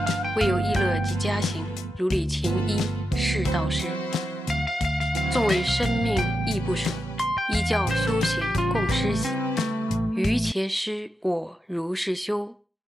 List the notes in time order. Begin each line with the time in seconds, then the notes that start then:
Already playing: G1 F3 A3 D4 F4 A4 B4
0.07 F5, snare, closed hi-hat
0.24 G5
0.41 G1 F3 A3 B3 F5, kick, closed hi-hat
0.74 G1 F3 A3 B3 F4 A4 D5 G5, kick, closed hi-hat
1.08 F4 A4 B4, closed hi-hat
1.42 snare, closed hi-hat
1.77 closed hi-hat
1.94 muted fingered electric bass stroke
2.10 D2, kick, closed hi-hat
2.44 G1 F3 A3 B3 F4 A4 B4, closed hi-hat
2.78 snare, closed hi-hat
3.11 C#2 F3 A3 B3, kick, closed hi-hat
3.44 D2 E3 F#3 C4 E4 F#4 C5, kick, closed hi-hat
3.79 E4 F#4 C5, closed hi-hat
4.13 snare, closed hi-hat
4.47 D2 F5, closed hi-hat
4.67 F5
4.81 D2 F5, kick, closed hi-hat
5.00 F5, snare
5.14 E3 F#3 C4 E4 F#4 C5 F5, closed hi-hat
5.34 F5, snare
5.49 F5, snare, closed hi-hat
5.67 C2 F5
5.83 B1 E3 F#3 C4 F5, kick, closed hi-hat
6.01 A1
6.16 A1 C#3 G3 B3 C#4 G4 B4 G5, kick, closed hi-hat
6.51 C#4 G4 B4, closed hi-hat
6.85 snare, closed hi-hat
7.19 C6, closed hi-hat
7.36 G5, muted fingered electric bass stroke
7.53 E2 F5, kick, closed hi-hat
7.73 G5
7.85 A1 C#3 G3 C#4 G4 B4, closed hi-hat
7.91 C5
8.06 A4, snare
8.21 C5, snare, closed hi-hat
8.41 G4
8.54 A1 C#3 G3 C#4 F4, kick, closed hi-hat
8.75 G4
8.87 A1 C#3 G3 C#4 G4 B4, kick, closed hi-hat
8.91 C4
9.09 A3
9.22 C4 E4 G4 B4, closed hi-hat
9.57 A3, snare, closed hi-hat
9.90 A1, closed hi-hat
10.24 A1, kick, closed hi-hat
10.44 snare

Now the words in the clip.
未有意乐及家行，如理勤医是道师。纵为生命亦不舍，依教修行共施喜。余且师我如是修，